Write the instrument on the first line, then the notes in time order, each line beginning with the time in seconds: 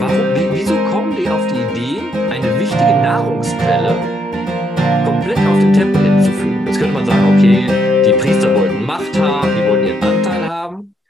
twelve-string acoustic guitar
0.08 C3 G3 C4 D#4 G4
0.36 G3 C4 D#4 G4
0.51 C4 D#4 G4
0.66 G#3 C4 D#4 A#4
1.11 C4 D#4 A#4
1.25 G#3 C4 D#4 A#4
1.54 G#3 C4 D#4 A#4
1.68 C4 D#4 A#4
1.98 C4 D#4 A#4
2.13 G#3 C4 D#4 A#4
2.28 C4 D#4 A#4
2.42 G#3 C4 D#4 A#4
2.71 A#2 D3 F3 A#3 D4 A#4
3.45 F3 A#3 D4 A#4
3.58 A#2 D3 F3 A#3 D4 A#4
3.88 F3 A#3 D4 A#4
4.02 F3 A#3 D4 A#4
4.32 F3 A#3 D4 A#4
4.46 F3 A#3 D4 A#4
4.76 A#2 D3 F3 A#3 D4 A#4
5.21 F3 A#3 D4 A#4
5.35 G2 D3 G3 B3 D4 G4
5.78 G3 B3 D4 G4
5.94 G2 D3 G3 B3 D4 G4
6.24 G3 B3 D4 G4
6.38 G3 B3 D4 G4
6.66 G3 B3 D4 G4
6.81 G3 B3 D4 G4
6.96 G3 B3 D4 G4
7.09 G2 D3 G3 B3 D4 G4
7.53 G3 B3 D4 G4
7.68 C3 G3 C4 D#4 G4
8.12 C4 D#4 G4
8.26 C3 G3 C4 D#4 G4
8.55 G3 C4 D#4 G4
8.69 C4 D#4 G4
8.99 C4 D#4 G4
9.13 G3 C4 D#4 G4
9.27 C4 D#4 G4
9.42 C3 G3 C4 D#4 G4
9.86 C4 D#4 G4
10.01 G#3 C4 D#4 A#4
10.30 G#3 C4 D#4 A#4